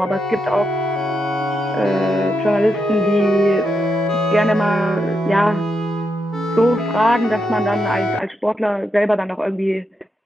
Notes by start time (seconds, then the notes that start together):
0.04 C#3 F#4 F#5
0.52 E4
0.96 C#4 E4
1.40 D#4
1.83 C#4 F#4 E5
2.30 E4
2.74 D#3 G#4 D#5
3.20 F#4
3.64 E3 E4 C#5
4.09 G#4
4.54 F#4
4.98 E4
5.43 E4 G#4
6.32 C#4 A4
6.78 G#4 E5
7.24 A2 F#4 A4 F#5
7.48 F#4
7.70 E4 A4
7.93 F#4